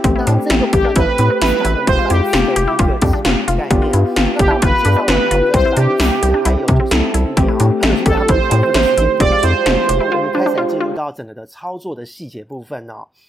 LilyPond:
<<
  \new Staff \with { instrumentName = "Analog polysynth" } { \time 4/4 \key a \minor \tempo 4 = 131 r4. g'8 b'4 b'4 | c''8 g'2. r8 | r4. g'8 b'4 b'4 | c''8 g'2. r8 |
r4. a'8 c''4 c''4 | d''8 c''2. r8 | }
  \new Staff \with { instrumentName = "Synth arpeggio sound" } { \time 4/4 \key a \minor c'16 e'16 d'8 e'8 g'16 d'16 e'8 c'16 c'16 e'8 e'8 | c'16 f'16 e'8 f'8 g'16 e'16 f'8 d'16 d'16 f'8 f'8 | d'16 f'16 e'8 f'8 g'16 e'16 f'8 d'16 d'16 f'8 f'8 | c'16 e'16 d'8 e'8 g'16 d'16 e'8 c'16 c'16 e'8 e'8 |
c'16 e'16 d'8 e'8 g'16 d'16 e'8 c'16 c'16 e'8 e'8 | c'16 f'16 e'8 f'8 g'16 e'16 f'8 d'16 d'16 f'8 f'8 | }
  \new Staff \with { instrumentName = "Synth keys" } { \time 4/4 \key a \minor <a c' g'>2~ <a c' g'>8 <a c' g'>4. | <aes f' g'>1 | <b f' g'>1 | <c' e' g'>2. <c' e' a'>4 |
<a c' g'>2~ <a c' g'>8 <a c' g'>4. | <aes f' g'>1 | }
  \new Staff \with { instrumentName = "Analog synth bass" } { \clef bass \time 4/4 \key a \minor a,,16 r16 a,16 r16 a,,16 r16 a,,16 r16 a,,16 r16 a,16 r16 a,,16 r16 a,,16 r16 | f,,16 r16 f,16 r16 f,,16 r16 f,,16 r16 f,,16 r16 f,16 r16 f,,16 r16 f,,16 r16 | g,,16 r16 g,16 r16 g,,16 r16 g,,16 r16 g,,16 r16 g,16 r16 g,,16 r16 g,,16 r16 | c,16 r16 c16 r16 c,16 r16 c,16 r16 c,16 r16 c16 r16 c,16 r16 c,16 r16 |
a,,16 r16 a,16 r16 a,,16 r16 a,,16 r16 a,,16 r16 a,16 r16 a,,16 r16 a,,16 r16 | f,,16 r16 f,16 r16 f,,16 r16 f,,16 r2 r16 | }
  \new DrumStaff \with { instrumentName = "Drums" } \drummode { \time 4/4 <hh bd>8 hh8 <hh sn>8 <hh bd>8 <hh bd>8 hh8 <hh sn>8 hh8 | <hh bd>8 hh8 <hh sn>8 hh8 <hh bd>8 <hh bd>8 <hh sn>8 hh8 | <hh bd>8 hh8 <hh sn>8 <hh bd>8 <hh bd>8 hh8 <hh sn>8 hh8 | <hh bd>8 hh8 <hh sn>8 hh8 hh8 <hh bd>8 <hh sn>8 hh8 |
<hh bd>8 hh8 <hh sn>8 <hh bd>8 <hh bd>8 hh8 <hh sn>8 hh8 | <hh bd>8 hh8 <hh sn>8 hh8 r4 r4 | }
>>